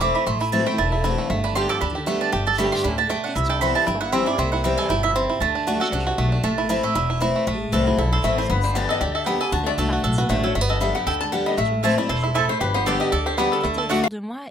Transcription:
Already playing: E1 E2 E4 A4
0.01 E3 A3 C4 E4 D6
0.15 E4 B5
0.26 A1 A2 A3 C6
0.41 E4 B5
0.52 E3 A3 C4 E4 A5
0.66 A3 C4 E4 G5
0.78 E1 E2 E4 A5
0.92 E4
1.04 E3 A3 C4 E4
1.18 A3
1.30 G1 G2 A3
1.44 D4 B5
1.55 D3 G3 B3 G4 C6
1.69 B3 G4 A4 D6
1.81 D2 D3 D4 B5
1.95 G4
2.06 D3 G3 A3 B3 G4
2.21 D4 A5
2.32 G1 G2 G4 G5
2.47 A4 A5
2.58 D3 G3 A3 B3 G4 B5
2.72 G4 C6
2.84 D2 A2 D4 B5
2.98 G4 A5
3.10 B2 A3 G5
3.24 D4 F#5
3.35 C2 C3 E4 E5
3.49 A4 G5
3.61 E3 G3 C4 E4 B5
3.75 E4 A5
3.87 G1 G2 E4 G5
4.01 E4 F#5
4.12 E3 G3 C4 E4 E5
4.26 E4 D5
4.38 C2 C3 C4 E5
4.52 E4 F#5
4.64 E3 G3 C4 E4 G5
4.78 A4 G#5
4.89 G1 B2 E4 G5
5.03 E4 E5
5.16 C3 C4
5.30 E4
5.40 D2 D3 A3 A5
5.55 D4
5.67 D3 A3 D4 F#4
5.80 D4 F#4 A4 F#5
5.92 C2 C3 D4
6.07 F#4
6.18 B1 B2 A3
6.32 D4
6.43 A1 A2 A3 A5
6.58 E4
6.69 E3 A3 C4 E4
6.83 A3 C4 E4 E5
6.95 E1 E2 E4
7.10 E4
7.20 E3 A3 C4 E4
7.36 A3
7.47 A1 A2 A3
7.72 C2 E3 A3 C4 E4 A4 B4
7.87 E4 G#4
7.98 B1 E2 E4 A4
8.12 A4 C5
8.24 A1 E3 A3 C4 E4 E5
8.38 E4 C5
8.50 G1 G2 B3 B4
8.64 D4 C5
8.75 D3 G3 B3 G4 D5
8.89 A4 D#5
9.01 D2 D3 G4 D5
9.15 A4 E5
9.26 D3 G3 B3 G4 G5
9.40 B3 G4 A4 G#5
9.52 D2 D3 F#4 A5
9.66 A3 D5
9.78 C2 D3 A3 D4 F#4 A4
9.93 F#4
10.04 B1 A2 A4
10.18 F#4 B4
10.29 A1 D3 A3 D4 F#4 C5
10.43 D4 F#4 A4 C#5
10.55 G1 G2 A3 D5
10.61 B3
10.69 A4 D#5
10.80 D3 G3 B3 G4 E5
10.95 B3 G4 F#5
11.06 D2 D3 A4 G5
11.21 D4 A5
11.32 D3 G3 B3 G4 F#5
11.46 B3 D#5
11.58 A1 A2 A3 E5
11.83 E3 A3 C4 E4 C5 A5
11.98 C4 E4 D5
12.09 E1 B2 A4 C5
12.24 E4
12.34 A2 A3 E4 A4 C5 A5
12.49 A3 C5
12.61 G1 G2 G4 B4
12.74 B3 C5
12.86 D3 G3 B3 G4 A4 D5 G5
13.00 G4 D#5
13.12 D2 D3 A4 D5
13.26 G4 C5
13.37 D3 G3 B3 G4 B4 D5 G5
13.52 A4
13.64 D2 D3 A3
13.78 A4
13.89 D3 A3 D4 F#4 D5 F#5
14.03 F#4 F5

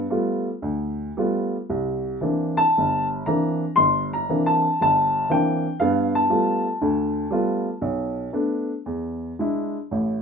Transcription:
0.10 G3 A3 B3 F4
0.62 D2
1.17 G3 A3 B3 F4
1.70 C2
2.21 E3 A#3 C4 D4
2.57 A5
2.78 G1
3.26 E3 A#3 C4 D4 A#5
3.76 G1 C6
4.13 A#5
4.29 E3 A#3 C4 D4
4.46 A5
4.81 G1 A5
5.30 E3 A#3 C4 D4 G5
5.80 G2 B3 F5
6.15 A5
6.30 G3 A3 B3 F4
6.81 D2 D3
7.31 G3 A3 B3 F4
7.82 B1
8.33 A3 B3 D4
8.86 E2
9.39 G#3 D4 E4
9.91 A1 A2

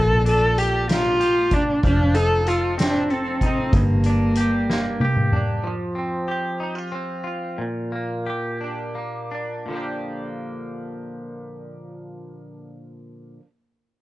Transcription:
Already playing: A#1 A#2 F3 A4
0.26 D4 A4, closed hi-hat
0.58 G4, closed hi-hat
0.89 A#3 F4, snare, closed hi-hat
1.20 G4, closed hi-hat
1.51 D4, kick, closed hi-hat
1.83 F1 F3 D4, kick, closed hi-hat
2.14 D#4 A4, closed hi-hat
2.46 F4 A4, closed hi-hat
2.78 C4 D4, snare, closed hi-hat
3.10 C4 A4, closed hi-hat
3.41 C4 D#4, kick, closed hi-hat
3.73 G1 G2 A#3, kick, closed hi-hat
4.04 D4, closed hi-hat
4.35 G4, closed hi-hat
4.69 A#3, snare
5.00 G4, high tom
5.16 mid tom
5.32 D4, mid tom
5.63 F3
5.95 C4
6.28 G4
6.60 D#4
6.75 F4
6.92 C4
7.24 F4
7.58 A#2
7.92 A#3
8.26 G4
8.61 D4
8.95 A#3
9.32 D4
9.66 A#2 D3
9.70 F3 A#3 D4
9.76 G4

